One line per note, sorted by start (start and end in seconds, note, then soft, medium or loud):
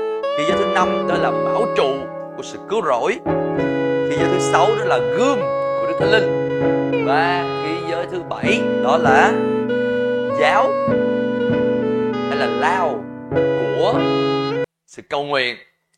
0.00 0.54 A3 medium
0.00 0.53 E4 medium
0.00 0.19 A4 medium
0.00 0.53 C#5 medium
0.00 0.53 G#5 medium
0.24 1.04 D5 loud
0.49 0.76 G3 medium
0.49 0.77 F4 medium
0.49 0.77 G#4 medium
0.53 0.78 B4 medium
0.81 1.03 G3 medium
0.81 1.03 F4 medium
0.81 1.04 G#4 medium
0.81 1.04 C#5 medium
1.03 2.23 C#5 loud
1.11 1.92 E3 medium
1.11 1.93 D4 medium
1.11 1.93 F#4 medium
1.11 1.94 G#4 medium
1.11 1.94 C#5 medium
3.26 3.47 E3 medium
3.26 3.48 D4 medium
3.26 3.48 F#4 medium
3.26 3.49 G#4 medium
3.30 3.50 C#5 medium
3.56 3.97 C#3 medium
3.56 3.98 C#4 medium
3.56 3.98 E4 medium
3.56 4.21 B4 loud
3.56 3.99 B4 medium
4.17 4.98 C#3 medium
4.17 4.98 C#4 medium
4.17 4.99 E4 medium
4.17 4.82 G#4 medium
4.17 5.00 B4 medium
4.80 5.43 B4 loud
5.41 6.00 C#5 medium
6.00 6.41 C#3 medium
6.00 6.41 C#4 medium
6.00 6.42 E4 medium
6.00 6.46 B4 medium
6.00 6.43 B4 medium
6.50 6.90 B4 medium
6.61 7.42 C#3 medium
6.61 7.42 C#4 medium
6.61 7.43 E4 medium
6.65 7.44 B4 medium
6.93 7.25 A4 medium
7.23 8.15 G#4 medium
8.43 8.85 B2 medium
8.43 8.85 A3 medium
8.43 8.86 D4 medium
8.43 9.03 B4 loud
8.43 8.86 B4 medium
9.05 9.86 B2 medium
9.05 9.86 A3 medium
9.05 9.87 D4 medium
9.05 9.64 A4 loud
9.05 9.88 B4 medium
9.69 10.31 B4 loud
10.30 10.94 C#5 medium
10.87 11.29 B2 medium
10.87 11.29 A3 medium
10.87 11.30 D4 medium
10.87 11.31 B4 medium
10.92 11.39 B4 loud
11.39 11.84 B4 loud
11.49 12.30 B2 medium
11.49 12.31 A3 medium
11.49 12.31 D4 medium
11.49 12.32 B4 medium
11.82 12.12 A4 medium
12.13 13.00 G#4 medium
13.31 13.73 C#3 medium
13.31 13.74 C#4 medium
13.31 13.74 E4 medium
13.36 13.75 B4 medium
13.36 13.92 B4 loud
13.92 14.64 C#3 medium
13.92 14.64 C#4 medium
13.92 14.64 E4 medium
13.92 14.64 B4 medium
13.98 14.53 G#4 medium
14.52 14.58 A#4 medium
14.56 14.64 B4 loud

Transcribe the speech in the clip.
Khi giới thứ năm, đó là mão trụ của sự cứu rỗi. Khi giới thứ sáu, đó là gươm của đức thánh linh. Và khi giới thứ bảy, đó là giáo hay là lao của sự cầu nguyện.